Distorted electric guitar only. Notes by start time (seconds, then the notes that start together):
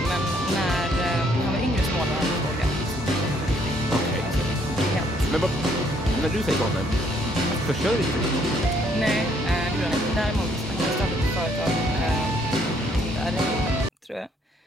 0.04 G2 D3 G3
0.26 G2 D3 G3
0.47 G2 D3 G3
0.69 G2 D3 G3
0.91 C3 G3 C4
1.13 C3 G3 C4
1.35 C3 G3 C4
1.57 C3 G3 C4
1.76 D2
2.19 F2
2.39 D2
2.62 D2
2.84 D2
3.05 G2
3.26 D2
3.48 D2
3.90 F2
4.12 D2
4.33 D2
4.54 D2
4.76 G2
4.97 D2
5.19 D2
5.63 F2
5.84 D2
6.05 D2
6.27 D2
6.47 G2
6.70 D2
6.90 D2
7.35 F2
7.56 D2
7.77 D2
7.98 D2
8.20 C3
8.40 D2
8.63 D2 A2
8.84 D2 A2
9.05 D2 B2
9.26 D2 B2
9.47 D2 A2
9.70 D2 A2
9.91 D2 B2
10.14 D2 B2
10.34 D2 A2
10.56 D2 A2
10.79 D2 B2
11.00 D2 B2
11.21 D2 A2
11.45 D2 A2
11.66 D2 B2
11.87 D2 B2
12.09 D2 A2
12.31 D2 A2
12.52 D2 B2
12.75 D2 B2
12.95 D2 A2
13.15 D2 A2
13.38 D2 B2
13.60 D2 B2
13.81 D2 A2